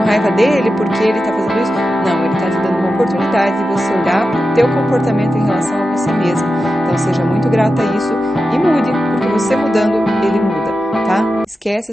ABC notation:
X:1
M:4/4
L:1/16
Q:1/4=105
K:Gmix
V:1 name="Clean electric guitar"
[F,G,CEA]6 [G,CEA] [CEA]3 [G,CEA]2 [G,CEA]2 [G,CEA]2 | [F,G,CEA]6 [G,CEA] [CEA]3 [G,CEA]2 [G,CEA]2 [E,B,DG]2 | [C,E,B,DG]6 [E,B,DG] [B,DG]3 [E,B,DG]2 [E,B,DG]2 [E,B,DG]2 | [C,E,B,DG]6 [E,B,DG] [B,DG]3 [E,B,DG]2 [E,B,DG]2 [E,B,DG]2 |
[G,A,EGB]2 [A,EGB]4 [G,A,EGB]3 [EGB]3 [A,EGB]4 |]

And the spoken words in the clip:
raiva dele porque ele está fazendo isso. Não, ele está te dando uma oportunidade de você olhar para o teu comportamento em relação a você mesmo. Então, seja muito grata a isso e mude, porque você mudando, ele muda, tá? Esquece